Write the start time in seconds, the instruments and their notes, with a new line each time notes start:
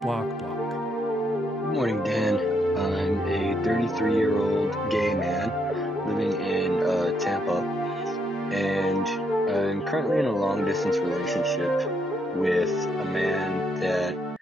Already playing: analog synth pad D3 A#3 F4 G4, analog synth lead G4
0.57 analog synth lead A#4
1.08 analog synth lead A4
1.34 analog synth lead G4
1.59 analog synth lead G4
1.85 analog synth lead C5
2.10 analog synth pad F2 C4 A4
2.36 analog synth lead A4
3.13 analog synth lead G4
3.39 analog synth lead F4
3.64 analog synth lead F4
3.90 analog synth lead A#4
4.15 analog synth pad G4, analog synth lead A4
4.67 analog synth lead C5
5.18 analog synth lead F5
5.69 analog synth lead F4
5.95 analog synth lead A#4
6.21 analog synth pad A#3 F4
6.46 analog synth lead A4
7.23 analog synth lead G4
7.49 analog synth lead F4
7.75 analog synth lead F4
8.00 analog synth lead G4
8.76 analog synth lead A#4
9.28 analog synth lead A4
9.54 analog synth lead G4
9.79 analog synth lead G4
10.05 analog synth lead C5
10.31 analog synth pad D3 C4 F4 A#4
10.56 analog synth lead A4
10.82 analog synth lead A#4
11.07 analog synth lead D5
11.59 analog synth lead C5
11.84 analog synth lead F4
12.10 analog synth lead A#4
12.36 analog synth pad A3 F#4 A4, analog synth lead A4
12.61 analog synth lead G4
12.87 analog synth lead F#4
13.13 analog synth lead G4
13.38 analog synth lead F#4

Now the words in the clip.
block, block. Good morning, Dan. I'm a 33 year old gay man living in uh, Tampa, and I'm currently in a long distance relationship with a man that